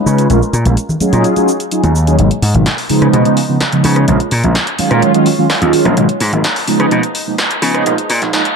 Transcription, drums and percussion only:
0.06 tambourine, cabasa
0.18 closed hi-hat, cabasa
0.30 closed hi-hat, tambourine, high conga, cabasa
0.43 cabasa
0.53 closed hi-hat, cabasa
0.65 closed hi-hat, tambourine, high conga, cabasa
0.77 closed hi-hat, tambourine, cabasa
0.89 low conga, cabasa
1.00 closed hi-hat, tambourine, high conga, cabasa
1.13 closed hi-hat, cabasa
1.24 closed hi-hat, cabasa
1.36 closed hi-hat, high conga, cabasa
1.48 tambourine, cabasa
1.60 closed hi-hat, cabasa
1.72 closed hi-hat, cabasa
1.83 closed hi-hat, high conga, cabasa
1.96 tambourine, cabasa
2.07 closed hi-hat, cabasa
2.19 closed hi-hat
2.31 closed hi-hat
2.42 open hi-hat
2.55 closed hi-hat
2.66 snare, closed hi-hat
2.78 open hi-hat
2.90 open hi-hat
3.02 cross-stick, closed hi-hat
3.13 closed hi-hat
3.25 closed hi-hat
3.37 open hi-hat
3.61 cross-stick, snare, closed hi-hat
3.72 closed hi-hat
3.84 open hi-hat
3.96 cross-stick, closed hi-hat
4.08 closed hi-hat
4.20 closed hi-hat
4.31 open hi-hat
4.44 closed hi-hat
4.55 snare, closed hi-hat
4.67 closed hi-hat
4.79 open hi-hat
4.91 cross-stick, closed hi-hat
5.02 closed hi-hat
5.14 closed hi-hat
5.26 open hi-hat
5.50 cross-stick, snare, open hi-hat
5.62 closed hi-hat
5.73 open hi-hat
5.85 cross-stick, closed hi-hat
5.97 closed hi-hat
6.09 closed hi-hat
6.20 open hi-hat
6.33 closed hi-hat
6.44 snare, closed hi-hat
6.56 open hi-hat
6.68 open hi-hat
6.80 cross-stick, closed hi-hat
6.91 closed hi-hat
7.03 closed hi-hat
7.15 open hi-hat
7.38 cross-stick, snare, closed hi-hat
7.51 closed hi-hat
7.62 open hi-hat
7.75 cross-stick, closed hi-hat
7.86 closed hi-hat
7.98 closed hi-hat
8.10 open hi-hat
8.22 snare, closed hi-hat
8.33 snare, closed hi-hat
8.45 closed hi-hat

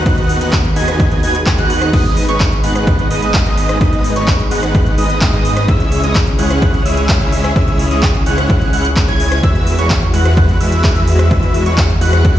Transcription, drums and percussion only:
0.06 kick, closed hi-hat
0.18 closed hi-hat
0.29 open hi-hat
0.41 closed hi-hat
0.53 kick, clap, closed hi-hat
0.64 closed hi-hat
0.76 open hi-hat
0.88 cross-stick, closed hi-hat
1.00 kick, closed hi-hat
1.11 closed hi-hat
1.23 open hi-hat
1.35 closed hi-hat
1.46 kick, clap, closed hi-hat
1.58 closed hi-hat
1.70 open hi-hat
1.82 cross-stick, closed hi-hat
1.93 kick, closed hi-hat, crash
2.05 closed hi-hat
2.17 open hi-hat
2.29 closed hi-hat
2.40 kick, clap, closed hi-hat
2.52 closed hi-hat
2.64 open hi-hat
2.75 cross-stick, closed hi-hat
2.87 kick, closed hi-hat
2.99 closed hi-hat
3.11 open hi-hat
3.22 closed hi-hat
3.34 kick, clap, closed hi-hat
3.46 closed hi-hat
3.57 open hi-hat
3.69 cross-stick, closed hi-hat
3.81 kick, closed hi-hat
3.93 closed hi-hat
4.04 open hi-hat
4.16 closed hi-hat
4.28 kick, clap, closed hi-hat
4.39 closed hi-hat
4.51 open hi-hat
4.63 cross-stick, closed hi-hat
4.75 kick, closed hi-hat
4.86 closed hi-hat
4.98 open hi-hat
5.10 closed hi-hat
5.21 kick, clap, closed hi-hat
5.33 closed hi-hat
5.45 open hi-hat
5.57 cross-stick, closed hi-hat
5.68 kick, closed hi-hat
5.80 closed hi-hat
5.92 open hi-hat
6.04 closed hi-hat
6.15 kick, clap, closed hi-hat
6.27 closed hi-hat
6.39 open hi-hat
6.50 cross-stick, closed hi-hat
6.62 kick, closed hi-hat
6.74 closed hi-hat
6.86 open hi-hat
6.97 closed hi-hat
7.09 kick, clap, closed hi-hat
7.21 closed hi-hat
7.32 open hi-hat
7.44 cross-stick, closed hi-hat
7.56 kick, closed hi-hat
7.68 closed hi-hat
7.79 open hi-hat
7.91 closed hi-hat
8.03 kick, clap, closed hi-hat
8.15 closed hi-hat
8.26 open hi-hat
8.38 cross-stick, closed hi-hat
8.50 kick, closed hi-hat
8.61 closed hi-hat
8.73 open hi-hat
8.85 closed hi-hat
8.96 kick, clap, closed hi-hat
9.08 closed hi-hat
9.20 open hi-hat
9.32 cross-stick, closed hi-hat
9.43 kick, closed hi-hat
9.55 closed hi-hat
9.67 open hi-hat
9.79 closed hi-hat
9.90 kick, clap, closed hi-hat
10.02 closed hi-hat
10.14 open hi-hat
10.25 cross-stick, closed hi-hat
10.37 kick, closed hi-hat
10.49 closed hi-hat
10.61 open hi-hat
10.72 closed hi-hat
10.84 kick, clap, closed hi-hat
10.96 closed hi-hat
11.08 open hi-hat
11.19 cross-stick, closed hi-hat
11.31 kick, closed hi-hat
11.43 closed hi-hat
11.54 open hi-hat
11.66 closed hi-hat
11.78 kick, clap, closed hi-hat
11.90 closed hi-hat
12.01 open hi-hat
12.13 cross-stick, closed hi-hat
12.25 kick, closed hi-hat

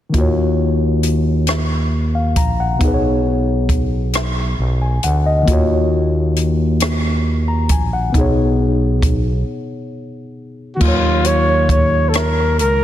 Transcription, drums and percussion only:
0.14 kick, closed hi-hat
1.03 closed hi-hat
1.47 cross-stick, closed hi-hat
2.36 kick, closed hi-hat
2.81 kick, closed hi-hat
3.69 kick, closed hi-hat
4.13 cross-stick, closed hi-hat
5.03 closed hi-hat
5.48 kick, closed hi-hat
6.36 closed hi-hat
6.80 cross-stick, closed hi-hat
7.69 kick, closed hi-hat
8.14 kick, closed hi-hat
9.02 kick, closed hi-hat
10.81 kick, crash
11.24 closed hi-hat
11.69 kick, closed hi-hat
12.14 cross-stick, closed hi-hat
12.59 closed hi-hat

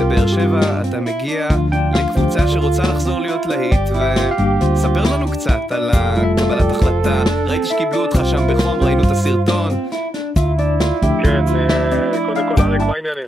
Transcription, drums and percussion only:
0.17 kick, closed hi-hat
0.39 closed hi-hat
0.61 snare, closed hi-hat
0.84 closed hi-hat
1.06 closed hi-hat
1.28 closed hi-hat
1.50 kick, closed hi-hat
1.73 closed hi-hat
1.95 snare, closed hi-hat
2.17 kick, closed hi-hat
2.39 kick, closed hi-hat
2.62 closed hi-hat
2.83 snare, closed hi-hat
3.06 closed hi-hat
3.28 closed hi-hat
3.50 closed hi-hat
3.72 kick, closed hi-hat
3.94 closed hi-hat
4.16 snare, closed hi-hat
4.38 closed hi-hat
4.61 closed hi-hat
4.83 closed hi-hat
5.04 snare, closed hi-hat
5.27 closed hi-hat
5.49 kick, closed hi-hat
5.71 closed hi-hat
5.93 kick, closed hi-hat, shaker
6.15 closed hi-hat
6.37 snare, closed hi-hat, shaker
6.59 kick, closed hi-hat
6.81 kick, closed hi-hat, shaker
7.04 closed hi-hat, shaker
7.26 snare, closed hi-hat
7.48 closed hi-hat, shaker
7.70 closed hi-hat
7.92 closed hi-hat
8.15 kick, closed hi-hat, shaker
8.37 snare, closed hi-hat
8.59 snare, closed hi-hat, shaker
8.81 kick, closed hi-hat
9.03 kick, closed hi-hat, shaker
9.25 closed hi-hat, shaker
9.48 snare, closed hi-hat
9.70 closed hi-hat, shaker
9.92 snare, closed hi-hat
10.14 snare, closed hi-hat
10.36 kick, closed hi-hat, shaker
10.58 closed hi-hat
10.80 snare, closed hi-hat, shaker
11.02 kick, closed hi-hat
11.25 kick, closed hi-hat, shaker
11.47 closed hi-hat, shaker
11.69 snare, closed hi-hat
11.91 closed hi-hat, shaker
12.13 closed hi-hat
12.35 closed hi-hat
12.57 kick, closed hi-hat, shaker
12.79 closed hi-hat

